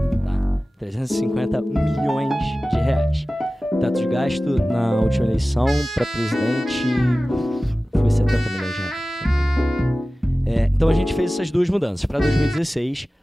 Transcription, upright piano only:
1.10 2.69 G#3 medium
1.10 2.69 A3 soft
1.10 2.69 E4 medium
1.76 1.95 E5 loud
1.97 2.08 F#5 medium
2.09 2.30 A5 medium
2.31 2.63 G#5 loud
2.63 2.74 F#5 loud
2.75 2.95 E5 loud
2.96 3.03 D5 medium
3.29 3.38 E5 medium
3.40 3.45 F#5 loud
3.62 3.94 D5 medium
3.71 5.30 F#3 medium
3.71 5.30 C4 medium
3.71 5.31 E4 medium
3.71 5.30 B4 medium
3.95 4.60 C5 medium
4.59 4.70 D5 medium
4.70 4.91 E5 medium
4.92 5.32 C5 medium
6.31 7.25 B3 medium
6.31 7.25 C#4 medium
6.31 7.25 D#4 medium
6.31 7.26 E4 medium
6.31 7.26 G#4 medium
7.29 7.55 B3 medium
7.29 7.55 C#4 medium
7.29 7.55 D#4 medium
7.29 7.56 E4 medium
7.29 7.56 F#4 medium
7.93 8.35 A#3 medium
7.93 8.35 B3 medium
7.93 8.36 D4 medium
7.93 8.36 F#4 medium
7.93 8.36 G#4 medium
9.56 9.98 B3 medium
9.56 9.98 C#4 medium
9.56 9.99 D#4 medium
9.56 9.99 F4 medium
9.56 9.99 G#4 medium
10.87 11.37 A3 medium
10.87 11.37 C#4 medium
10.87 11.38 E4 medium
10.87 11.38 F#4 medium
10.87 11.38 G#4 loud
12.18 12.44 A3 medium
12.18 12.44 C#4 medium
12.18 12.44 E4 medium
12.18 12.45 F#4 medium
12.18 12.45 G#4 medium

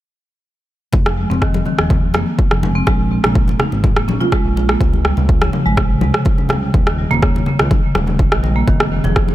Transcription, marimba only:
1.06 1.17 F3 medium
1.18 1.29 G#3 medium
1.30 1.41 C4 medium
1.42 1.53 D#3 medium
1.66 1.73 D#3 medium
1.79 1.90 F3 medium
2.14 2.26 A#3 medium
2.51 2.62 F3 medium
2.63 2.74 G#3 medium
2.75 2.86 C4 medium
2.87 2.98 G#3 medium
3.11 3.18 G#3 medium
3.24 3.35 A#3 medium
3.60 3.72 D#4 medium
3.96 4.07 A#3 medium
4.08 4.19 C#4 medium
4.21 4.31 F4 medium
4.32 4.44 G#3 loud
4.56 4.63 G#3 medium
4.69 4.80 A#3 medium
5.05 5.17 G3 medium
5.42 5.52 C#3 medium
5.53 5.65 F3 medium
5.66 5.76 G#3 loud
5.77 5.89 C3 medium
6.01 6.08 C3 medium
6.14 6.25 C#3 medium
6.50 6.62 G3 medium
6.87 6.97 D#3 medium
6.98 7.10 G3 medium
7.11 7.21 A#3 loud
7.22 7.34 C#3 medium
7.47 7.54 C#3 medium
7.59 7.70 D#3 medium
7.95 8.07 G#3 medium
8.32 8.42 D#3 medium
8.43 8.55 G3 medium
8.56 8.67 A#3 medium
8.67 8.79 D#3 medium
8.92 8.99 D#3 medium
9.04 9.16 F3 medium

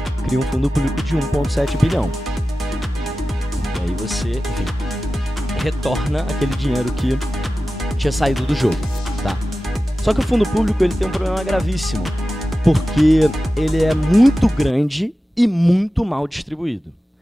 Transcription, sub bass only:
0.18 0.29 G#1 medium
0.41 0.52 G#1 medium
0.65 0.75 G#1 medium
0.75 0.87 G#1 loud
0.88 0.98 G#1 medium
1.11 1.21 G#1 medium
1.34 1.44 G#1 medium
1.57 1.67 G#1 medium
1.68 1.79 G#1 loud
1.80 1.91 G#1 medium
2.03 2.14 G#1 medium
2.26 2.37 G#1 medium
2.49 2.59 G#1 medium
2.60 2.72 G#1 loud
2.72 2.83 G#1 medium
2.95 3.06 G#1 medium
3.18 3.29 G#1 medium
3.41 3.52 G#1 medium
3.52 3.64 G#1 loud
3.64 3.75 G#1 medium
3.87 3.98 G#1 medium
4.11 4.21 G#1 medium
4.34 4.44 G#1 medium
4.45 4.56 G#1 loud
4.57 4.67 G#1 medium
4.80 4.91 G#1 medium
5.03 5.14 G#1 medium
5.26 5.36 G#1 medium
5.37 5.48 G#1 loud
5.49 5.60 G#1 medium
5.72 5.83 G#1 medium
5.95 6.06 G#1 medium
6.18 6.29 G#1 medium
6.29 6.41 G#1 loud
6.41 6.52 G#1 medium
6.64 6.75 G#1 medium
6.87 6.98 G#1 medium
7.10 7.21 G#1 medium
7.21 7.33 G#1 loud
7.34 7.44 G#1 medium
7.57 7.67 G#1 medium
7.80 7.91 G#1 medium
8.03 8.13 G#1 medium
8.14 8.25 G#1 loud
8.26 8.37 G#1 medium
8.49 8.60 G#1 medium
8.72 8.83 G#1 medium
8.95 9.06 G#1 medium
9.06 9.18 G#1 loud
9.18 9.29 G#1 medium
9.41 9.52 G#1 medium
9.64 9.75 G#1 medium
9.87 9.98 G#1 medium
9.98 10.10 G#1 loud
10.11 10.21 G#1 medium
10.34 10.44 G#1 medium
10.57 10.67 G#1 medium
10.80 10.90 G#1 medium
10.91 11.02 G#1 loud
11.03 11.14 G#1 medium
11.26 11.37 G#1 medium
11.49 11.60 G#1 medium
11.72 11.83 G#1 medium
11.83 11.95 G#1 loud
11.95 12.06 G#1 medium
12.18 12.29 G#1 medium
12.41 12.52 G#1 medium
12.64 12.75 G#1 medium
12.75 12.87 G#1 loud
12.87 12.98 G#1 medium
13.11 13.21 G#1 medium
13.34 13.44 G#1 medium
13.57 13.67 G#1 medium
13.68 13.79 G#1 loud
13.80 13.91 G#1 medium
14.03 14.14 G#1 medium
14.26 14.37 G#1 medium
14.49 14.59 G#1 medium
14.60 14.70 G#1 loud

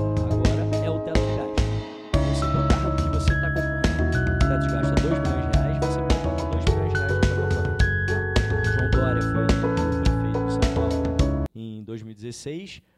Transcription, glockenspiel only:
2.43 2.95 E6 medium
3.30 4.16 G#6 medium
4.15 4.27 F#6 medium
4.41 5.22 E6 medium
6.95 7.48 F#6 medium
7.80 8.54 G#6 loud
8.58 8.65 G#6 medium
8.67 8.95 F#6 medium
8.95 9.75 E6 medium

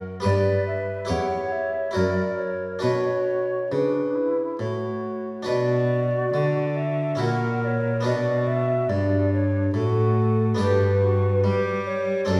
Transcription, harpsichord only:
0.00 0.21 F#2 soft
0.00 0.20 C#4 soft
0.00 0.21 F#4 soft
0.00 0.21 A#4 soft
0.20 1.06 B3 soft
0.20 1.05 G4 soft
0.20 1.07 B4 soft
0.24 1.06 G2 soft
1.05 1.90 E4 soft
1.05 1.92 G4 soft
1.05 1.93 C#5 soft
1.10 1.92 E2 soft
1.91 2.79 E4 soft
1.91 2.79 F#4 soft
1.91 2.81 A#4 soft
1.96 2.80 F#2 soft
2.79 3.67 B2 soft
2.79 5.41 D4 soft
2.79 5.42 F#4 soft
2.79 5.43 B4 soft
3.72 4.56 C#3 soft
4.59 5.44 A2 soft
5.43 7.14 D4 soft
5.43 7.15 F#4 soft
5.43 7.16 B4 soft
5.47 6.30 B2 soft
6.34 7.16 D3 soft
7.15 8.00 C#4 soft
7.15 8.01 E4 soft
7.15 8.02 F#4 soft
7.20 8.01 A#2 soft
8.01 10.53 B3 soft
8.01 10.54 D4 soft
8.01 10.55 F#4 soft
8.05 8.86 B2 soft
8.90 9.71 G2 medium
9.74 10.55 A2 soft
10.55 12.23 B3 soft
10.55 12.24 D4 soft
10.55 12.25 G4 soft
10.59 11.40 G2 medium
11.44 12.25 G3 medium
12.25 12.39 C4 medium
12.25 12.39 D4 soft
12.25 12.39 A4 medium
12.29 12.39 F#2 medium

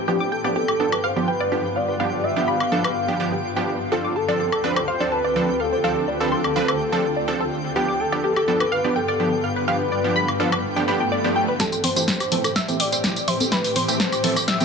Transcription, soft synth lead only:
0.08 0.33 G4 medium
0.32 1.05 A4 loud
1.04 1.29 C5 loud
1.28 1.77 B4 loud
1.76 2.25 D5 loud
2.24 2.49 E5 loud
2.48 3.68 F5 loud
3.92 4.17 F4 loud
4.16 4.87 A4 loud
4.88 5.13 C5 loud
5.12 5.61 B4 loud
5.60 6.09 A4 loud
6.08 6.33 B4 loud
6.32 7.52 A4 medium
7.76 8.01 G4 loud
8.00 8.73 A4 loud
8.72 8.97 B4 loud
8.96 9.45 A4 loud
9.44 11.12 B4 loud
11.60 11.82 A4 loud
11.84 12.57 C5 loud
12.56 12.81 E5 loud
12.80 13.29 D5 loud
13.28 13.51 C5 loud
13.52 13.77 B4 loud
13.76 14.49 C5 loud
14.48 14.65 E5 loud

